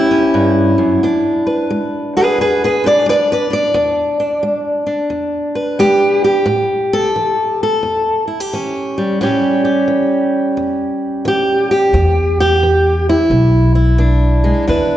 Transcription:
Already playing: steel-string acoustic guitar E2 E4 G4
0.11 steel-string acoustic guitar C#4
0.34 steel-string acoustic guitar G2
0.78 steel-string acoustic guitar F#2
1.03 steel-string acoustic guitar E2 D4
1.47 steel-string acoustic guitar B4
1.70 steel-string acoustic guitar G#3
2.17 steel-string acoustic guitar G#4 B4
2.38 steel-string acoustic guitar E2 G#4 B4
2.64 steel-string acoustic guitar G#4 B4
2.84 steel-string acoustic guitar D4 D5
3.06 steel-string acoustic guitar G#3 B4 D5
3.32 steel-string acoustic guitar B4 D5
3.50 steel-string acoustic guitar D4 D5
3.74 steel-string acoustic guitar E2 D4
4.20 steel-string acoustic guitar D4
4.43 steel-string acoustic guitar G#3
4.87 steel-string acoustic guitar D4
5.10 steel-string acoustic guitar E2
5.55 steel-string acoustic guitar B4
5.79 steel-string acoustic guitar G#3 G4
6.24 steel-string acoustic guitar G4
6.46 steel-string acoustic guitar A2
6.93 steel-string acoustic guitar A4
7.16 steel-string acoustic guitar E3
7.63 steel-string acoustic guitar A4
7.83 steel-string acoustic guitar E2
8.28 steel-string acoustic guitar E4
8.40 steel-string acoustic guitar G4
8.53 steel-string acoustic guitar E3 C#4
8.98 steel-string acoustic guitar G3
9.21 steel-string acoustic guitar A2 G3 C#4 G4
9.65 steel-string acoustic guitar G4
9.88 steel-string acoustic guitar E3
10.57 steel-string acoustic guitar E2
11.25 steel-string acoustic guitar E3 G4
11.71 steel-string acoustic guitar G4
11.93 upright bass E2, steel-string acoustic guitar E2
12.40 steel-string acoustic guitar G4
12.63 steel-string acoustic guitar E3
13.09 steel-string acoustic guitar E4
13.30 upright bass B1, steel-string acoustic guitar B2
13.75 steel-string acoustic guitar E4
13.98 steel-string acoustic guitar E3 D4
14.44 steel-string acoustic guitar G#3
14.67 steel-string acoustic guitar E2 D4 E4 B4, upright bass E2

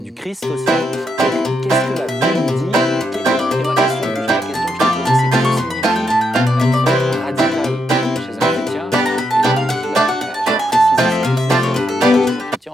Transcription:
0.42 steel-string acoustic guitar C3
0.66 steel-string acoustic guitar E3 G3 C4 E4, five-string banjo G3 C4 E4, mandolin C4 E4 C5 G5
0.80 steel-string acoustic guitar C4 E4
0.93 steel-string acoustic guitar G2
1.07 mandolin E5
1.18 steel-string acoustic guitar E3 G3 C4 E4, five-string banjo G3 C4 E4, mandolin C4 E4 C5 G5
1.32 steel-string acoustic guitar C4 E4
1.45 steel-string acoustic guitar C3
1.69 steel-string acoustic guitar E3 G3 C4 E4, five-string banjo G3 C4 E4, mandolin C4 E4 C5 G5
1.84 steel-string acoustic guitar C4 E4
1.96 steel-string acoustic guitar G2
2.09 mandolin E5
2.21 steel-string acoustic guitar E3 G3 C4 E4, five-string banjo G3 C4 E4, mandolin C4 E4 C5 G5
2.35 steel-string acoustic guitar C4 E4
2.48 steel-string acoustic guitar C3
2.73 steel-string acoustic guitar E3 G3 C4 E4, five-string banjo G3 C4 E4, mandolin C4 E4 C5 G5
3.01 steel-string acoustic guitar G2
3.14 mandolin E5
3.25 steel-string acoustic guitar E3 G3 C4 E4, five-string banjo G3 C4 E4, mandolin C4 E4 C5 G5
3.39 steel-string acoustic guitar C4 E4, mandolin D5
3.51 steel-string acoustic guitar C3, mandolin C5
3.64 mandolin D5
3.76 steel-string acoustic guitar E3 G3 C4 E4, five-string banjo G3 C4 E4, mandolin C4 E4 C5 E5 G5
3.90 steel-string acoustic guitar C4 E4, mandolin F5
4.03 steel-string acoustic guitar A2, mandolin E5
4.15 mandolin F5
4.28 steel-string acoustic guitar G2, five-string banjo G3 C4 E4, mandolin C4 E4 C5 G5
4.42 mandolin G#5
4.54 steel-string acoustic guitar F2, mandolin A5
4.67 mandolin C6
4.79 steel-string acoustic guitar F3 A3 C4 F4, five-string banjo A3 C4 F4, mandolin C4 F4 C5 A5 D6
4.93 mandolin B5
5.05 steel-string acoustic guitar C3, mandolin A5
5.19 mandolin B5
5.31 steel-string acoustic guitar F3 A3 C4 F4, five-string banjo A3 C4 F4, mandolin C4 F4 C5 A5 C6
5.45 mandolin C#6
5.57 steel-string acoustic guitar F2, mandolin C6
5.70 mandolin B5
5.83 steel-string acoustic guitar F3 A3 C4 F4, five-string banjo A3 C4 F4, mandolin C4 F4 C5 A5
5.96 mandolin G5
6.07 steel-string acoustic guitar A2, mandolin A5
6.21 mandolin G5
6.34 steel-string acoustic guitar B2, five-string banjo A3 C4 F4, mandolin C4 F4 C5 F5 A5
6.47 mandolin D5
6.60 steel-string acoustic guitar C3, mandolin E5
6.73 mandolin D5
6.86 steel-string acoustic guitar E3 G3 C4 E4, five-string banjo G3 C4 E4, mandolin C4 E4 C5 G5
7.00 mandolin C5
7.12 steel-string acoustic guitar G2
7.37 steel-string acoustic guitar E3 G3 C4 E4, five-string banjo G3 C4 E4, mandolin C4 E4 C5 G5
7.51 steel-string acoustic guitar C4 E4
7.64 steel-string acoustic guitar C3
7.89 steel-string acoustic guitar E3 G3 C4 E4, five-string banjo G3 C4 E4, mandolin C4 E4 C5 G5
8.03 steel-string acoustic guitar C4 E4
8.16 steel-string acoustic guitar G2
8.40 steel-string acoustic guitar E3 G3 C4 E4, five-string banjo G3 C4 E4, mandolin C4 E4 C5 G5
8.54 steel-string acoustic guitar C4 E4
8.67 steel-string acoustic guitar G2
8.92 steel-string acoustic guitar D3 G3 B3 G4, five-string banjo G3 B3 D4, mandolin B3 G4 D5 G5
9.06 mandolin A#5
9.18 steel-string acoustic guitar B2, mandolin B5
9.31 mandolin A5
9.43 steel-string acoustic guitar C3, five-string banjo G3 B3 D4, mandolin B3 G4 D5 G5
9.56 mandolin F5
9.69 steel-string acoustic guitar D3, mandolin F#5
9.83 mandolin A4
9.95 steel-string acoustic guitar D3 A3 D4 F#4, mandolin A3 F#4 D5 A5, five-string banjo A3 D4
10.08 steel-string acoustic guitar D4 F#4, mandolin F#5
10.21 steel-string acoustic guitar G2, mandolin F#5
10.34 mandolin A5
10.46 steel-string acoustic guitar F#2, mandolin A3 F#4 D5 A5 B5, five-string banjo A3 D4
10.59 mandolin G#5
10.72 steel-string acoustic guitar F2, mandolin A5
10.97 steel-string acoustic guitar F3 A3 C4 F4, five-string banjo A3 C4 F4, mandolin C4 F4 C5 G5 A5
11.12 mandolin E5
11.23 steel-string acoustic guitar C3, mandolin F5
11.37 mandolin E5
11.49 steel-string acoustic guitar F3 A3 C4 F4, five-string banjo A3 C4 F4, mandolin C4 F4 C5 D5 A5
11.63 mandolin C#5
11.74 steel-string acoustic guitar G2, mandolin B4
11.89 mandolin A4
12.00 steel-string acoustic guitar D3 G3 B3 G4, five-string banjo G3 B3 D4, mandolin B3 F4 G4 D5 G5
12.14 steel-string acoustic guitar B3 G4, mandolin A4
12.27 steel-string acoustic guitar D3, mandolin B4
12.40 mandolin G4
12.52 steel-string acoustic guitar D3, mandolin B3 F4 G4 D5 G5

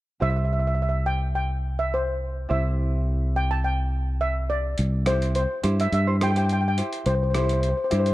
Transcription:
0.20 fingered electric bass C2, ukulele E4 G4 C5, steel pan E5
0.30 steel pan E5
0.36 steel pan E5
0.45 steel pan E5
0.53 steel pan E5
0.60 steel pan E5
0.67 steel pan E5
0.75 steel pan E5
0.82 steel pan E5
0.89 steel pan E5
1.06 steel pan G5
1.35 steel pan G5
1.79 steel pan E5
1.94 steel pan C5
2.49 fingered electric bass C2, ukulele E4 G4 C5, steel pan E5
3.36 steel pan G5
3.51 steel pan A5
3.64 steel pan G5
4.21 steel pan E5
4.50 steel pan D5
4.78 fingered electric bass C2, closed hi-hat
5.06 ukulele E4 G4 C5, steel pan C5, cross-stick, closed hi-hat
5.22 closed hi-hat
5.35 steel pan C5, closed hi-hat
5.63 fingered electric bass G2, ukulele E4 G4 C5, closed hi-hat
5.80 steel pan E5, closed hi-hat
5.92 fingered electric bass G2, steel pan E5, closed hi-hat
6.07 ukulele E4 G4 C5
6.21 ukulele E4 G4 C5, steel pan G5, cross-stick, closed hi-hat
6.31 steel pan G5
6.35 ukulele E4 G4 C5, steel pan G5, closed hi-hat
6.45 steel pan G5
6.49 steel pan G5, closed hi-hat
6.61 steel pan G5
6.68 steel pan G5
6.78 ukulele E4 G4 C5, closed hi-hat
6.93 closed hi-hat
7.06 fingered electric bass C2, steel pan C5, closed hi-hat
7.15 steel pan C5
7.23 steel pan C5
7.30 ukulele G4, steel pan C5
7.34 ukulele E4 C5, steel pan C5, cross-stick, closed hi-hat
7.46 steel pan C5, closed hi-hat
7.53 steel pan C5
7.61 steel pan C5, closed hi-hat
7.69 steel pan C5
7.77 steel pan C5
7.84 steel pan C5
7.91 fingered electric bass G2, ukulele E4 G4 C5, steel pan C5, closed hi-hat
8.00 steel pan C5
8.06 steel pan C5, closed hi-hat

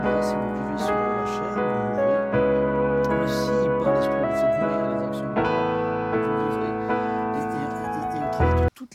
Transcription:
Already playing: grand piano B1 B2 G#3 D#4 F#4 B4
0.04 grand piano G#3 D4 F#4 B4
0.11 grand piano D#4
0.80 grand piano G#3 D#4 F#4 G4
0.88 grand piano G#4
1.56 grand piano G#3 D#4 F#4 B4
1.97 soft synth lead C#5
2.32 grand piano C#2 C#3 G#3 C#4 E4 B4, soft synth lead B4
3.09 grand piano G#3 C#4 E4 C#5
3.47 soft synth lead B4
3.85 grand piano G#3 C#4 E4 F#4, soft synth lead C#5
4.23 soft synth lead E5
4.61 grand piano G#3 C#4 E4 B4
5.36 grand piano A1 A2 A3 B3 E4 A#4
5.45 grand piano B4
6.12 grand piano A3 B3 E4 A4
6.89 grand piano A3 B3 E4 B4
7.84 grand piano G#5
8.02 grand piano F#5
8.21 grand piano E5
8.40 fingered electric bass E1, grand piano F#3 B3 E4 B4, soft synth lead B4

